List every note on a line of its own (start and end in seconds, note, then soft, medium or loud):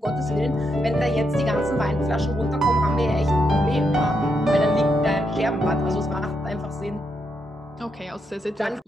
0.05 0.28 D1 soft
0.05 0.28 D2 soft
0.05 0.73 F#5 medium
0.30 0.50 D3 soft
0.30 0.50 D4 soft
0.30 0.50 A4 soft
0.52 0.74 D1 soft
0.52 0.74 D2 soft
0.73 0.93 D3 soft
0.73 0.94 D4 soft
0.73 0.94 A4 soft
0.73 0.95 E5 medium
0.94 1.16 D1 soft
0.94 1.16 D2 soft
0.94 1.35 D5 medium
1.16 1.34 D3 soft
1.16 1.34 D4 soft
1.16 1.35 A4 soft
1.34 1.55 D1 soft
1.34 1.55 D2 soft
1.34 1.55 C#5 medium
1.53 1.75 D3 soft
1.53 1.75 D4 soft
1.53 1.75 G4 soft
1.53 2.63 B4 medium
1.76 1.98 D1 soft
1.76 1.98 D2 soft
1.98 2.18 D3 soft
1.98 2.18 D4 soft
1.98 2.18 G4 soft
2.20 2.42 D1 soft
2.20 2.42 D2 soft
2.41 2.62 D3 soft
2.41 2.62 D4 soft
2.41 2.63 G4 soft
2.61 2.85 D1 medium
2.61 2.85 D2 medium
2.61 3.28 B5 loud
2.86 3.05 D3 soft
2.86 3.06 D4 soft
2.86 3.06 F#4 soft
3.08 3.30 D1 medium
3.08 3.30 D2 medium
3.28 3.50 D3 soft
3.28 3.51 D4 soft
3.28 3.51 F#4 soft
3.28 3.52 A5 medium
3.50 3.74 G1 medium
3.50 3.74 G2 medium
3.50 3.96 G5 medium
3.75 3.95 D3 soft
3.75 3.96 D4 soft
3.75 3.96 B4 soft
3.94 4.20 A1 medium
3.94 4.20 A2 medium
3.94 4.46 F#5 loud
4.22 4.46 D3 soft
4.22 4.46 D4 soft
4.22 4.46 A4 medium
4.47 4.75 A1 medium
4.47 4.75 A2 medium
4.47 5.03 D5 loud
4.77 5.02 D3 soft
4.77 5.02 D4 soft
4.77 5.02 A4 soft
5.03 5.33 A1 medium
5.03 5.33 A2 medium
5.03 5.62 E5 medium
5.35 5.60 E3 soft
5.35 5.60 C#4 soft
5.35 5.61 G4 soft
5.61 8.82 D2 medium
5.61 8.82 A2 soft
5.61 8.82 F#3 soft
5.61 8.82 A3 soft
5.61 8.82 D4 soft
5.61 8.82 F#4 soft
5.61 8.82 F#5 medium